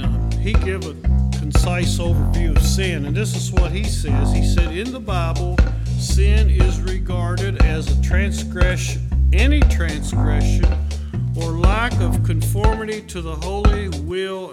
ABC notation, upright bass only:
X:1
M:4/4
L:1/8
Q:"Swing" 1/4=119
K:Gmix
V:1 name="Upright bass" clef=bass
A,,,2 E,,2 C,,2 B,,, G,,, | F,,,2 C,,2 B,,,2 C,, F,,, | G,,,2 D,,2 B,,,2 A,,, B,,, | C,,2 G,,,2 A,,,2 B,,, C,, |
D,,2 B,,,2 C,,2 D,, ^F,,, | G,,,2 D,,2 B,,,2 G,,, G,,, | A,,,2 E,,2 C,,2 E,,2 |]